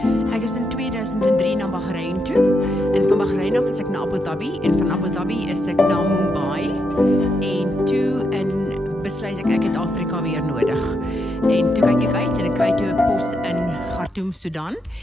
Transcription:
X:1
M:6/8
L:1/16
Q:3/8=51
K:Am
V:1 name="Felt piano"
z6 c6 | B3 G A2 B4 z2 | z6 d6 | B4 G2 G4 z2 |
z6 A4 c2 | d4 e2 f4 z2 |]
V:2 name="Felt piano"
[A,CE]12 | [G,B,D]6 z6 | [E,G,D]6 [E,G,D]2 z4 | [G,B,D]12 |
[A,CE]8- [A,CE]2 [A,CE]2 | [B,,B,D]2 z8 z2 |]
V:3 name="Pipe organ"
A12 | G12- | G12- | G12 |
A12 | [B,,B]12 |]
V:4 name="Pipe organ"
[E,C]12 | [D,B,]12 | [E,D]12 | [D,B,]12 |
[E,C]12 | [G,D]12 |]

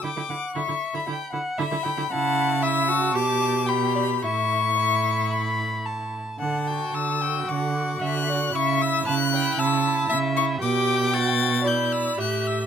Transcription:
X:1
M:4/4
L:1/16
Q:1/4=114
K:Amix
V:1 name="Violin"
d'4 c'3 b3 z2 b4 | a4 e'4 d'4 b4 | c'12- c'2 z2 | a4 e'4 d'4 f'4 |
c'2 e'2 f'4 e'4 e'2 c'2 | d'4 a'4 g'2 e'2 f'2 e'2 |]
V:2 name="Violin"
g2 f2 e4 g2 f2 e2 g2 | f4 e2 a6 g2 d2 | e4 e4 b4 a4 | f2 g2 a2 g2 f4 e2 d2 |
e4 a2 g2 a4 e4 | g8 d4 e4 |]
V:3 name="Viola"
E E E z E E z E E z E z E E E E | E4 E2 F2 G4 G4 | E12- E2 z2 | z2 F4 F4 F4 F2 |
E2 E4 E4 E4 E2 | G4 F4 E4 G4 |]
V:4 name="Cello" clef=bass
D, D, D, z D, D, z D, D, z D, z D, D, D, D, | C,8 B,,8 | A,,12- A,,2 z2 | D,4 D,4 D,4 D,4 |
C,4 C,4 C,4 C,4 | B,,12 A,,4 |]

